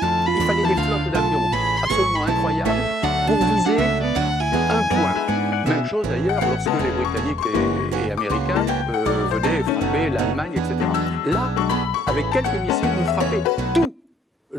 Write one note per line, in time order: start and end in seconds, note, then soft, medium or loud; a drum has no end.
0.02 0.38 F2 medium
0.02 0.24 D3 medium
0.02 0.25 A3 medium
0.02 0.25 D4 medium
0.02 0.26 F4 medium
0.02 0.25 F4 medium
0.02 0.25 A4 medium
0.02 0.28 A5 loud
0.27 0.65 F4 medium
0.27 0.66 B5 loud
0.39 0.76 E2 medium
0.39 0.52 D3 medium
0.39 0.52 A3 medium
0.39 0.52 D4 medium
0.39 0.52 F4 medium
0.39 0.52 A4 medium
0.63 1.12 F3 medium
0.63 1.12 A3 medium
0.63 1.12 D4 medium
0.63 0.78 E4 medium
0.63 1.12 F4 medium
0.63 1.13 A4 medium
0.63 0.79 A5 medium
0.77 1.14 D2 medium
0.77 1.00 D3 medium
0.77 1.00 A3 medium
0.77 1.02 D4 medium
0.77 1.00 D4 medium
0.77 1.00 F4 medium
0.77 1.00 A4 medium
0.77 1.02 F5 medium
1.14 1.51 B1 medium
1.14 1.27 D3 medium
1.14 1.27 A3 medium
1.14 1.27 D4 medium
1.14 1.53 F4 medium
1.14 1.27 F4 medium
1.14 1.27 A4 medium
1.14 1.54 A5 loud
1.52 1.89 A1 medium
1.52 1.75 C#3 medium
1.52 1.75 E3 medium
1.52 1.75 A3 medium
1.52 1.75 C#4 medium
1.52 1.75 G#4 medium
1.52 1.78 G#4 medium
1.52 1.79 B5 loud
1.77 2.16 A4 medium
1.77 2.17 C#6 loud
1.89 2.26 G#1 medium
1.89 2.02 C#3 medium
1.89 2.02 E3 medium
1.89 2.02 A3 medium
1.89 2.02 C#4 medium
1.89 2.02 G#4 medium
2.15 2.28 G#4 medium
2.15 2.27 B5 medium
2.27 2.64 B1 medium
2.27 2.50 C#3 medium
2.27 2.50 E3 medium
2.27 2.50 A3 medium
2.27 2.50 C#4 medium
2.27 2.51 E4 medium
2.27 2.50 G#4 medium
2.27 2.51 A5 medium
2.65 2.88 A1 medium
2.65 2.77 C#3 medium
2.65 2.77 E3 medium
2.65 2.87 A3 medium
2.65 3.04 A3 medium
2.65 2.77 A3 medium
2.65 2.87 C#4 medium
2.65 2.78 C#4 medium
2.65 2.88 E4 medium
2.65 2.88 G#4 medium
2.65 2.78 G#4 medium
2.65 2.88 A4 medium
2.65 3.05 E5 medium
3.02 3.39 D2 medium
3.02 3.25 D3 medium
3.02 3.25 F#3 medium
3.02 3.26 F#3 medium
3.02 3.25 A3 medium
3.02 3.26 A3 medium
3.02 3.25 D4 medium
3.02 3.27 D4 medium
3.02 3.26 D4 medium
3.02 3.25 F#4 medium
3.02 3.26 F#4 medium
3.02 3.25 A4 medium
3.02 3.29 F#5 loud
3.28 3.65 D4 medium
3.28 3.67 A5 loud
3.40 3.63 B1 medium
3.40 3.52 D3 medium
3.40 3.53 F#3 medium
3.40 3.53 A3 medium
3.40 3.53 D4 medium
3.40 3.53 F#4 medium
3.65 3.77 F#3 medium
3.65 3.77 A3 medium
3.65 3.77 D4 medium
3.65 3.78 D4 medium
3.65 3.77 F#4 medium
3.65 3.77 G#4 medium
3.65 3.77 F#5 medium
3.65 muted fretless electric bass stroke soft
3.78 4.15 C#2 medium
3.78 4.01 D3 medium
3.78 4.01 F#3 medium
3.78 4.01 A3 medium
3.78 4.01 D4 medium
3.78 4.01 F#4 medium
3.78 4.01 E5 medium
4.02 4.16 B3 medium
4.02 4.17 D5 medium
4.15 4.52 D2 medium
4.15 4.27 D3 medium
4.15 4.28 F#3 medium
4.15 4.28 A3 medium
4.15 4.40 D4 medium
4.15 4.28 D4 medium
4.15 4.28 F#4 medium
4.15 4.42 F#5 loud
4.40 5.66 E4 medium
4.40 5.66 G#5 loud
4.52 4.90 E2 medium
4.52 4.76 E3 medium
4.52 4.75 G#3 medium
4.52 4.75 B3 medium
4.52 4.76 B3 medium
4.52 4.75 D4 medium
4.52 4.76 D4 medium
4.52 4.76 E4 medium
4.52 4.76 G#4 medium
4.90 5.14 F#2 medium
4.90 5.03 E3 medium
4.90 5.03 B3 medium
4.90 5.03 D4 medium
4.90 5.03 G#4 medium
4.90 5.14 B4 medium
4.90 5.15 E5 medium
5.14 5.27 G#3 medium
5.14 5.27 B3 medium
5.14 5.27 D4 medium
5.14 5.27 E4 medium
5.14 5.27 G#4 medium
5.14 5.28 B4 medium
5.14 5.29 E5 medium
5.14 muted fretless electric bass stroke soft
5.28 5.65 G#2 medium
5.28 5.51 E3 medium
5.28 5.51 B3 medium
5.28 5.51 D4 medium
5.28 5.52 G#4 medium
5.28 5.51 D5 medium
5.28 5.51 F#5 medium
5.52 5.65 D5 medium
5.52 5.65 F#5 medium
5.66 5.89 B2 medium
5.66 5.78 E3 medium
5.66 5.78 B3 medium
5.66 5.78 D4 medium
5.66 5.79 G#4 medium
5.66 5.90 E5 medium
5.91 muted fretless electric bass stroke soft
6.04 6.64 A1 medium
6.04 6.26 C#3 medium
6.04 6.26 E3 medium
6.04 6.26 A3 medium
6.04 6.27 C#4 medium
6.04 6.27 G#4 medium
6.29 6.41 F#5 medium
6.38 6.53 C#3 medium
6.38 6.53 E3 medium
6.38 6.53 A3 medium
6.38 6.41 F5 medium
6.42 6.54 C#4 medium
6.42 6.54 G#4 medium
6.42 6.66 F#5 medium
6.66 7.14 C#3 medium
6.66 7.14 G#3 medium
6.66 7.15 B3 medium
6.66 7.03 A5 medium
6.79 7.39 E1 medium
6.79 7.02 C#3 medium
6.79 7.02 E3 medium
6.79 7.02 A3 medium
6.79 7.02 C#4 medium
6.79 7.02 G#4 medium
7.05 7.41 C#6 medium
7.16 7.29 C#3 medium
7.16 7.29 E3 medium
7.16 7.29 A3 medium
7.16 7.29 C#4 medium
7.16 7.29 G#4 medium
7.38 7.40 C6 medium
7.42 7.79 C#6 loud
7.53 8.15 F#1 medium
7.53 7.77 C#3 medium
7.53 7.82 E3 medium
7.53 7.77 E3 medium
7.53 7.83 G#3 soft
7.53 7.83 A#3 medium
7.53 7.77 A#3 medium
7.53 7.77 C#4 medium
7.53 7.78 F#4 medium
7.92 8.04 C#3 medium
7.92 8.04 E3 medium
7.92 8.04 A#3 medium
7.92 8.04 C#4 medium
7.92 8.04 F#4 medium
8.17 8.30 D6 medium
8.30 8.90 C#2 medium
8.30 8.52 C#3 medium
8.30 8.52 E3 medium
8.30 8.53 A#3 medium
8.30 8.53 C#4 medium
8.30 8.53 F#4 medium
8.30 8.55 C6 medium
8.55 8.66 E3 soft
8.55 8.67 G#3 soft
8.55 8.67 A#3 medium
8.55 8.68 A5 medium
8.67 8.79 C#3 medium
8.67 8.80 E3 medium
8.67 8.80 A#3 medium
8.67 8.80 C#4 medium
8.67 8.80 F#4 medium
8.67 8.92 G5 medium
8.94 9.06 F#5 medium
9.05 9.66 B1 medium
9.05 9.28 B2 medium
9.05 9.28 F#3 medium
9.05 9.28 A3 medium
9.05 9.28 D#4 medium
9.05 9.28 F#4 medium
9.05 9.30 D5 medium
9.31 9.43 C5 medium
9.43 9.55 B2 medium
9.43 9.55 F#3 medium
9.43 9.55 A3 medium
9.43 9.56 D#4 medium
9.43 9.56 F#4 medium
9.43 10.16 A4 medium
9.66 10.51 D#3 medium
9.66 10.52 A3 medium
9.66 10.52 C#4 medium
9.81 10.41 F#1 medium
9.81 10.03 B2 medium
9.81 10.03 F#3 medium
9.81 10.04 A3 medium
9.81 10.04 D#4 medium
9.81 10.04 F#4 medium
10.19 10.30 B2 medium
10.19 10.31 F#3 medium
10.19 10.31 A3 medium
10.19 10.31 D#4 medium
10.19 10.31 F#4 medium
10.56 11.16 E2 medium
10.56 10.79 E3 medium
10.56 10.79 B3 medium
10.56 10.79 D4 medium
10.56 10.79 G#4 medium
10.80 11.28 F#3 medium
10.80 11.29 G#3 soft
10.80 11.29 D4 medium
10.94 11.06 E3 medium
10.94 11.06 B3 medium
10.94 11.06 D4 medium
10.94 11.06 G#4 medium
10.94 11.18 E6 loud
11.32 11.92 B1 medium
11.32 11.54 E3 medium
11.32 11.55 B3 medium
11.32 11.55 D4 medium
11.32 11.55 G#4 medium
11.32 11.56 E6 medium
11.56 11.68 F#3 soft
11.56 11.68 G#3 soft
11.56 11.68 D4 medium
11.56 11.69 C#6 medium
11.69 11.81 E3 medium
11.69 11.82 B3 medium
11.69 11.82 D4 medium
11.69 11.82 G#4 medium
11.69 11.93 B5 medium
11.94 12.07 C#6 medium
12.07 12.67 A1 medium
12.07 12.30 C#3 medium
12.07 12.30 E3 medium
12.07 12.30 A3 medium
12.07 12.30 C#4 medium
12.07 12.30 G#4 medium
12.07 12.31 B5 medium
12.32 12.44 A5 medium
12.44 12.57 C#3 medium
12.44 12.57 E3 medium
12.44 12.57 A3 medium
12.44 12.57 C#4 medium
12.44 12.57 G#4 medium
12.44 12.69 F#5 medium
12.68 13.53 G#3 medium
12.68 13.53 B3 medium
12.68 13.54 C#4 medium
12.68 12.82 A5 medium
12.82 13.43 E2 medium
12.82 13.05 C#3 medium
12.82 13.05 E3 medium
12.82 13.05 A3 medium
12.82 13.06 C#4 medium
12.82 13.06 G#4 medium
12.82 13.07 F#5 medium
13.08 13.20 E5 medium
13.20 13.32 C#3 medium
13.20 13.32 E3 medium
13.20 13.32 A3 medium
13.20 13.32 C#4 medium
13.20 13.33 G#4 medium
13.20 13.44 C#5 medium
13.45 13.85 F#4 medium
13.45 13.85 B4 loud
13.58 13.85 B1 medium
13.58 13.81 B2 medium
13.58 13.81 F#3 medium
13.58 13.81 A3 medium
13.58 13.81 D#4 medium
13.58 13.81 F#4 medium
13.82 13.85 D#3 medium